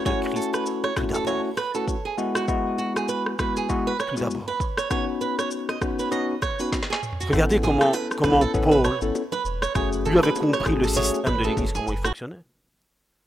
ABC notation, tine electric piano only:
X:1
M:4/4
L:1/16
Q:"Swing 16ths" 1/4=99
K:Alyd
V:1 name="Tine electric piano"
[A,CEF]6 [A,CEF]2 [A,CEF] z2 [A,CEF] z2 [G,B,EF]2 | [G,B,EF]6 [G,B,EF]2 [G,B,EF] z2 [G,B,EF] z4 | [B,CDF]6 [B,CDF]2 [B,CDF] z2 [B,CDF] z4 | [B,CEA]6 [B,CEA]2 [B,CEA] z2 [B,CEA] z4 |
[A,CFG]6 [A,CFG]2 [A,CFG] z2 [A,CFG] z4 |]